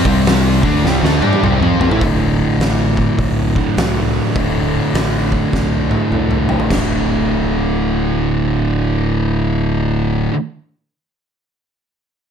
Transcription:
0.05 C2 C3 G3 C4, kick, open hi-hat
0.26 snare, open hi-hat
0.63 D2 D3 A3 D4, kick, open hi-hat
0.84 C2 C3 G3, snare
1.03 D2 D3 A3, snare
1.21 G2 G3 D4 G4, high tom
1.33 high tom
1.42 C2 C3 G3, mid tom
1.61 F2 F3 C4, mid tom
1.80 F2 F3 C4, floor tom
1.90 A2 A3 E4, floor tom
1.99 D1 D2 A2, kick, open hi-hat
2.03 D3
2.59 A1, snare, open hi-hat
2.97 kick
3.18 B1, kick, open hi-hat
3.55 D2 A2 D3, kick
3.76 C2 D2 A2 D3, snare, open hi-hat
4.36 D1 D2 A2 D3, kick, open hi-hat
4.94 A1, snare, open hi-hat
5.32 kick
5.53 B1, kick, snare
5.90 D2 A2 D3, high tom
6.10 C2 D2 A2 D3, mid tom
6.31 mid tom
6.49 floor tom
6.60 floor tom
6.69 D1 D2 A2, kick, snare, splash
6.73 D3

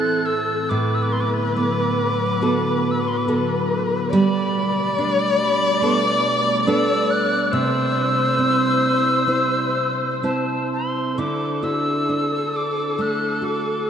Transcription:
Already playing: A2 E3 C4 E4 A4 F#6
0.26 E6
0.69 A2 D3 F#3 B3 B4 D6
0.95 E6
1.03 D6
1.12 C6
1.21 D6
1.56 B3 D6
2.42 B3 F#4 A4
2.91 E6
3.00 D6
3.08 C6
3.17 D6
3.28 B3 F#4 A4
4.11 B2 G3 A3 D5 B5
4.98 D4
5.39 B5
5.82 B3 D4 A4 D6
6.67 B3 D4 A4 E6
7.10 F#6
7.51 C3 E4 C5 E6
8.39 C4
9.27 C4 E4 C5
10.23 C4 E4 C5 A5
10.73 C6
11.17 D3 E4 A4 D6
11.63 D4 E4 F#4 E6
12.09 D4
12.56 D6
12.99 A3 F#6
13.42 F#4 D6

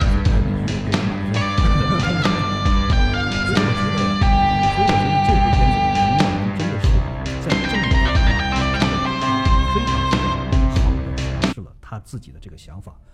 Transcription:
0.01 G2, kick, open hi-hat
0.25 G1, kick, open hi-hat
0.68 G1, open hi-hat
0.92 G2, snare, open hi-hat
1.34 G2 D5, open hi-hat
1.58 G1, kick, open hi-hat
2.00 G1 F5, open hi-hat
2.24 G1 D5, snare, open hi-hat
2.66 G2, kick, open hi-hat
2.90 G1 G5, kick, open hi-hat
3.13 F5
3.31 G1, open hi-hat
3.55 G2 D5, snare, open hi-hat
3.97 G2, open hi-hat
4.21 G1 G4, kick, open hi-hat
4.63 G1, open hi-hat
4.87 G1, snare, open hi-hat
5.29 G2, kick, open hi-hat
5.53 G1, kick, open hi-hat
5.95 G1, open hi-hat
6.19 G2, snare, open hi-hat
6.60 G2, open hi-hat
6.84 C2, kick, open hi-hat
7.26 C2, open hi-hat
7.50 C2 C6, snare, open hi-hat
7.65 G5
7.74 A#5
7.83 C6
7.91 C3 A#5, kick, open hi-hat
8.05 D5
8.15 C2 G5, kick, open hi-hat
8.27 A#5
8.40 G5
8.52 C5, open hi-hat
8.57 C2
8.62 D5
8.74 G5
8.80 C3, snare, open hi-hat
8.84 D5
9.06 C5
9.22 C3, open hi-hat
9.45 C2, kick, open hi-hat
9.87 C2, open hi-hat
10.11 C2, snare, open hi-hat
10.52 C3, kick, open hi-hat
10.76 C2, kick, open hi-hat
11.18 C2, open hi-hat
11.42 C3, snare, open hi-hat

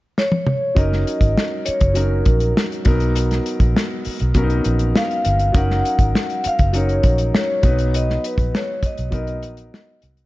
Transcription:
0.18 C#5, snare
0.32 high tom
0.47 mid tom
0.75 F#1 F#3 C#4 D#4 A#4 D#5, kick, closed hi-hat
0.93 snare
1.07 closed hi-hat
1.21 G#1, kick, closed hi-hat
1.38 snare
1.65 C#5, muted fingered electric bass stroke, closed hi-hat
1.81 F#1, kick, closed hi-hat
1.94 F#3 C#4 D#4 A#4, closed hi-hat
2.25 A#1, kick, closed hi-hat
2.40 closed hi-hat
2.57 snare
2.72 closed hi-hat
2.85 B1 F#3 B3 D#4 A#4, kick, closed hi-hat
3.00 closed hi-hat
3.15 closed hi-hat
3.31 snare, closed hi-hat
3.46 closed hi-hat
3.60 A#1, kick, closed hi-hat
3.77 snare
4.05 muted fingered electric bass stroke, open hi-hat
4.20 B1, closed hi-hat
4.34 F#3 B3 C#4 A#4, kick, closed hi-hat
4.43 D#4
4.50 closed hi-hat
4.64 A#1, closed hi-hat
4.79 closed hi-hat
4.96 F5, snare
5.11 closed hi-hat
5.25 G1, closed hi-hat
5.39 closed hi-hat
5.52 F#1 F#3 C#4 D#4 A#4, kick, closed hi-hat
5.57 F#5
5.71 snare
5.85 closed hi-hat
5.99 G#1, kick, closed hi-hat
6.15 snare
6.30 closed hi-hat
6.44 F5, muted fingered electric bass stroke, closed hi-hat
6.59 F#1, kick, closed hi-hat
6.73 F#3 C#4 D#4 A#4, closed hi-hat
6.77 C#5
6.89 closed hi-hat
7.03 A#1, kick, closed hi-hat
7.18 closed hi-hat
7.35 C#5, snare
7.62 B1 F#3 B3 D#4 B4, kick, closed hi-hat
7.79 closed hi-hat
7.94 D#5, closed hi-hat
8.10 snare
8.24 B4, closed hi-hat
8.38 A#1, kick, closed hi-hat
8.55 C#5, snare
8.83 D#5, muted fingered electric bass stroke, kick, closed hi-hat
8.97 B1, closed hi-hat
9.10 F#3 B3 D#4 A#4, kick, closed hi-hat
9.16 D#5
9.27 closed hi-hat
9.43 A#1, closed hi-hat
9.57 closed hi-hat
9.74 snare
10.02 C2, closed hi-hat
10.17 closed hi-hat

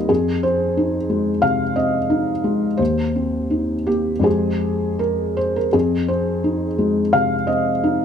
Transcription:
Already playing: D#2 G3 C4 D#4 A#4 D#5
0.09 F2 G#4
0.43 C4 C5
0.77 D#4
1.10 G#3
1.42 C3 F5
1.76 C4 D#5
2.10 D#4
2.44 G#3
2.77 D#2 C5
3.16 C4
3.50 D#4
3.87 A#3 G4
4.19 F2 G#3 C4 G4
4.24 G#4
4.99 A#4
5.37 C5
5.56 A#4
5.73 F2 G#4
6.08 C4 C5
6.44 D#4
6.78 G#3
7.13 C3 F5
7.47 C4 D#5
7.84 D#4

